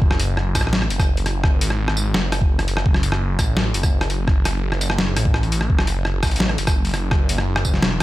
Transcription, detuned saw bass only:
0, 0, Header, 1, 2, 480
1, 0, Start_track
1, 0, Key_signature, 3, "minor"
1, 0, Tempo, 355030
1, 23, Time_signature, 4, 2, 24, 8
1, 10848, End_track
2, 0, Start_track
2, 0, Title_t, "Detuned saw bass"
2, 0, Program_c, 0, 39
2, 22, Note_on_c, 0, 30, 98
2, 723, Note_off_c, 0, 30, 0
2, 744, Note_on_c, 0, 33, 94
2, 1204, Note_off_c, 0, 33, 0
2, 1223, Note_on_c, 0, 30, 93
2, 2164, Note_off_c, 0, 30, 0
2, 2182, Note_on_c, 0, 32, 102
2, 2883, Note_off_c, 0, 32, 0
2, 2904, Note_on_c, 0, 30, 95
2, 3605, Note_off_c, 0, 30, 0
2, 3626, Note_on_c, 0, 30, 98
2, 3846, Note_off_c, 0, 30, 0
2, 3863, Note_on_c, 0, 30, 94
2, 4564, Note_off_c, 0, 30, 0
2, 4584, Note_on_c, 0, 33, 91
2, 5044, Note_off_c, 0, 33, 0
2, 5063, Note_on_c, 0, 30, 90
2, 6004, Note_off_c, 0, 30, 0
2, 6024, Note_on_c, 0, 30, 98
2, 6964, Note_off_c, 0, 30, 0
2, 6983, Note_on_c, 0, 33, 94
2, 7684, Note_off_c, 0, 33, 0
2, 7702, Note_on_c, 0, 30, 98
2, 8403, Note_off_c, 0, 30, 0
2, 8424, Note_on_c, 0, 33, 94
2, 8884, Note_off_c, 0, 33, 0
2, 8903, Note_on_c, 0, 30, 92
2, 9844, Note_off_c, 0, 30, 0
2, 9864, Note_on_c, 0, 30, 101
2, 10564, Note_off_c, 0, 30, 0
2, 10584, Note_on_c, 0, 28, 100
2, 10848, Note_off_c, 0, 28, 0
2, 10848, End_track
0, 0, End_of_file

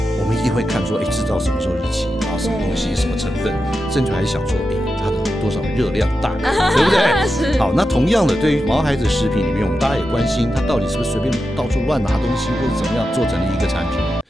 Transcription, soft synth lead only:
0, 0, Header, 1, 2, 480
1, 0, Start_track
1, 0, Key_signature, 0, "minor"
1, 0, Tempo, 759494
1, 1880, Time_signature, 4, 2, 24, 8
1, 8980, End_track
2, 0, Start_track
2, 0, Title_t, "Soft synth lead"
2, 0, Program_c, 0, 80
2, 0, Note_on_c, 0, 69, 95
2, 448, Note_on_c, 0, 74, 108
2, 457, Note_off_c, 0, 69, 0
2, 925, Note_on_c, 0, 72, 100
2, 935, Note_off_c, 0, 74, 0
2, 1412, Note_on_c, 0, 69, 79
2, 1421, Note_off_c, 0, 72, 0
2, 1766, Note_off_c, 0, 69, 0
2, 2140, Note_on_c, 0, 67, 105
2, 2613, Note_on_c, 0, 71, 90
2, 2622, Note_off_c, 0, 67, 0
2, 2850, Note_on_c, 0, 69, 110
2, 2860, Note_off_c, 0, 71, 0
2, 3333, Note_on_c, 0, 67, 84
2, 3342, Note_off_c, 0, 69, 0
2, 3687, Note_off_c, 0, 67, 0
2, 4054, Note_on_c, 0, 69, 89
2, 4291, Note_on_c, 0, 71, 86
2, 4300, Note_off_c, 0, 69, 0
2, 4767, Note_on_c, 0, 72, 97
2, 4776, Note_off_c, 0, 71, 0
2, 5241, Note_on_c, 0, 69, 87
2, 5250, Note_off_c, 0, 72, 0
2, 5600, Note_off_c, 0, 69, 0
2, 5719, Note_on_c, 0, 71, 103
2, 6199, Note_on_c, 0, 76, 110
2, 6208, Note_off_c, 0, 71, 0
2, 6682, Note_on_c, 0, 74, 97
2, 6692, Note_off_c, 0, 76, 0
2, 7401, Note_off_c, 0, 74, 0
2, 7649, Note_on_c, 0, 72, 107
2, 8131, Note_on_c, 0, 76, 110
2, 8140, Note_off_c, 0, 72, 0
2, 8609, Note_on_c, 0, 74, 106
2, 8619, Note_off_c, 0, 76, 0
2, 8980, Note_off_c, 0, 74, 0
2, 8980, End_track
0, 0, End_of_file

